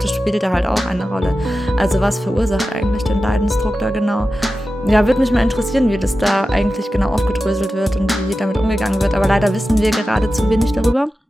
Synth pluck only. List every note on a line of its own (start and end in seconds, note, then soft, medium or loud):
0.08 0.98 B2 medium
0.54 1.44 B3 medium
1.00 1.68 B2 medium
1.22 1.68 D3 medium
1.45 1.68 B3 medium
9.01 9.23 D3 medium
9.24 10.14 D3 medium
9.70 10.60 D4 medium
10.15 10.84 D3 medium
10.39 10.84 F#3 medium
10.61 10.84 D4 medium
10.85 10.94 C#3 medium